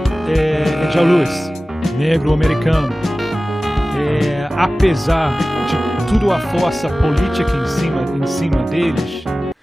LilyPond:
<<
  \new Staff \with { instrumentName = "Tenor saxophone" } { \time 4/4 \key ees \minor \tempo 4 = 101 aes8 ees2. r8 | d''16 r16 d''16 bes'16 aes'16 bes'16 aes'8 aes'4 r4 | aes'2 ges'8 ees'16 des'8. bes8~ | bes2~ bes8 r4. | }
  \new Staff \with { instrumentName = "Clean electric guitar" } { \time 4/4 \key ees \minor r4 <bes des' ges'>16 r4. r16 <bes des' ges'>16 r8 <des' ges'>16 | <f aes d' f'>16 r8. <f aes d' f'>16 r4. r16 <f aes d' f'>16 r8 <aes d' f'>16 | <ees ces' ees' ges'>16 r8. <ees ces' ees' ges'>16 r8 <ces' ees' ges'>16 r4 <ees ces' ees' ges'>16 r8 <ces' ees' ges'>16 | <bes des' ges'>16 r8. <bes des' ges'>16 r8 <des' ges'>16 r4 <bes des' ges'>16 r8 <des' ges'>16 | }
  \new Staff \with { instrumentName = "Reed electric piano" } { \time 4/4 \key ees \minor <ges des' f'>8. r8 <ges des' f'>16 <ges des' f'>4~ <ges des' f'>16 r16 <ges des' f'>8. r16 | <aes d' f'>4 r16 <aes d' f'>8 <aes d' aes'>8 <aes d' f'>4 r16 <aes d' f'>8 | r4 r16 <bes ces' ges'>16 <bes ces' ges'>4~ <bes ces' ges'>16 r16 <bes ces' aes'>8. r16 | <ges des' f'>4 r16 <ges des' f'>8 <ges des' f'>8 <ges des' ees'>4 r16 <ges des' ges'>8 | }
  \new Staff \with { instrumentName = "Grand piano" } { \clef bass \time 4/4 \key ees \minor ees,8 r16 des,8. des8 ges,8. ees,16 r16 ees,16 des,16 ees,16 | bes,,8 r16 aes,,8. aes,8 d,8. bes,,16 r16 bes,,16 aes,,16 bes,,16 | aes,,8 r16 ges,,8. f,8 ces,8. aes,,16 r16 aes,,16 ges,,16 aes,,16 | ees,8 r16 des,8. des8 ges,8. ees,16 r16 ees,16 des,16 ees,16 | }
  \new DrumStaff \with { instrumentName = "Drums" } \drummode { \time 4/4 <hh bd>16 sn16 <hh bd>8 <hh sn>16 sn16 <hh sn>8 hh8 hh8 <hh sn>8 hh16 bd16 | <hh bd>8 <hh bd>8 <hh sn>8 hh8 hh16 bd16 hh8 <hh sn>8 hh8 | <hh bd>8 <hh bd>8 <hh sn>8 hh8 hh16 bd16 hh8 <hh sn>8 hh8 | <hh bd>8 <hh bd sn>8 <hh sn>8 hh8 hh16 bd16 hh8 <hh sn>8 hh8 | }
>>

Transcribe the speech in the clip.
É, é Joe Lewis, negro americano. É, apesar de tudo a força política em cima em cima deles,